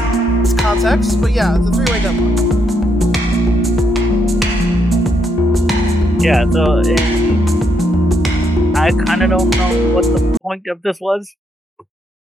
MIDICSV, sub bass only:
0, 0, Header, 1, 2, 480
1, 0, Start_track
1, 0, Tempo, 638298
1, 1885, Time_signature, 4, 2, 24, 8
1, 7800, End_track
2, 0, Start_track
2, 0, Title_t, "Sub bass"
2, 0, Program_c, 0, 38
2, 207, Note_on_c, 0, 34, 77
2, 778, Note_off_c, 0, 34, 0
2, 821, Note_on_c, 0, 34, 79
2, 1165, Note_on_c, 0, 29, 88
2, 1176, Note_off_c, 0, 34, 0
2, 1612, Note_off_c, 0, 29, 0
2, 1646, Note_on_c, 0, 34, 97
2, 1845, Note_off_c, 0, 34, 0
2, 1885, Note_on_c, 0, 34, 94
2, 1993, Note_off_c, 0, 34, 0
2, 2121, Note_on_c, 0, 34, 77
2, 2695, Note_off_c, 0, 34, 0
2, 2736, Note_on_c, 0, 34, 83
2, 3082, Note_on_c, 0, 29, 90
2, 3093, Note_off_c, 0, 34, 0
2, 3530, Note_off_c, 0, 29, 0
2, 3564, Note_on_c, 0, 34, 100
2, 3763, Note_off_c, 0, 34, 0
2, 3806, Note_on_c, 0, 39, 90
2, 3914, Note_off_c, 0, 39, 0
2, 4044, Note_on_c, 0, 39, 79
2, 4617, Note_off_c, 0, 39, 0
2, 4655, Note_on_c, 0, 39, 87
2, 5006, Note_on_c, 0, 34, 92
2, 5017, Note_off_c, 0, 39, 0
2, 5453, Note_off_c, 0, 34, 0
2, 5487, Note_on_c, 0, 39, 100
2, 5685, Note_off_c, 0, 39, 0
2, 5726, Note_on_c, 0, 39, 95
2, 5833, Note_off_c, 0, 39, 0
2, 5968, Note_on_c, 0, 39, 75
2, 6539, Note_off_c, 0, 39, 0
2, 6578, Note_on_c, 0, 39, 82
2, 6664, Note_off_c, 0, 39, 0
2, 6923, Note_on_c, 0, 34, 100
2, 7032, Note_off_c, 0, 34, 0
2, 7059, Note_on_c, 0, 34, 76
2, 7498, Note_off_c, 0, 34, 0
2, 7540, Note_on_c, 0, 34, 91
2, 7625, Note_off_c, 0, 34, 0
2, 7646, Note_on_c, 0, 34, 90
2, 7753, Note_off_c, 0, 34, 0
2, 7800, End_track
0, 0, End_of_file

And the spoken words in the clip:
context. But yeah, it's a three way deadlock. Yeah, so and I kind of don't know what the point of this was.